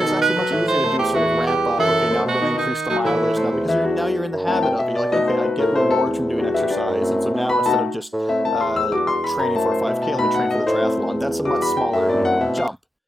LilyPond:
<<
  \new Staff \with { instrumentName = "Tenor saxophone" } { \time 4/4 \key e \minor \tempo 4 = 189 a'8 b'4. c''4 g'8 fis'8~ | fis'8 g'4 a'4. fis'4 | dis'4 dis'8 e'2 r8 | r1 |
r1 | r1 | r1 | r1 |
r1 | r1 | }
  \new Staff \with { instrumentName = "Grand piano" } { \time 4/4 \key e \minor << { <dis dis' dis''>4 <fis fis' a'>8 <e e' e''>4 <a a' c''>4 <e e' e''>8~ | <e e' e''>8 <g g' b'>4 <e e' e''>4 <a a' c''>4 <dis dis' dis''>8 | <dis dis' dis''>4 <fis fis' a'>8 <e e' e''>4 <a a' c''>4 <e e' e''>8 | r2 a''8 g''8 e''8 d''8 |
dis''8 c''8 b'8 ais'8 c''8 a'8 r4 | r8 <e' g' b' e''>8 <d' g' b' d''>8 r2 <b' b''>8 | <a' dis'' fis'' a''>8 r4. e''8 a''8 c'''8 e'''8 | d'''8 c'''8 b''8 ais''8 a''8 c''8 e''8 a''8 |
b''8 fis''8 dis''8 c''4. r4 | d'''8 b''8 g''8 e''8 d''8 fis''8 e''8 f''8 | } \\ { r1 | r1 | r1 | <g d' fis'>4. r8 <a c' e'>8 r4. |
<a dis' fis'>2 <a c' e'>2 | <g d' fis'>2 <a c' e'>4. r8 | <a dis' fis'>8 r4. <a c' e'>8 r4. | <g d' fis'>8 r4. <a e' c''>2 |
<a dis' fis'>2 <a c' e'>4. r8 | <g d' fis'>2 <a c' e'>4. r8 | } >> }
  \new Staff \with { instrumentName = "Bassoon" } { \clef bass \time 4/4 \key e \minor b,4. a,4 fis,8 e,4~ | e,4. fis,4. b,4~ | b,8 r4 a,4. e,4~ | e,4. fis,4. b,4~ |
b,4. a,4 fis,8 e,4~ | e,4. fis,4. b,4~ | b,8 r4 a,4 fis,8 e,4~ | e,4. fis,4. b,4~ |
b,4. a,4 fis,8 e,4~ | e,4. fis,4. b,4 | }
>>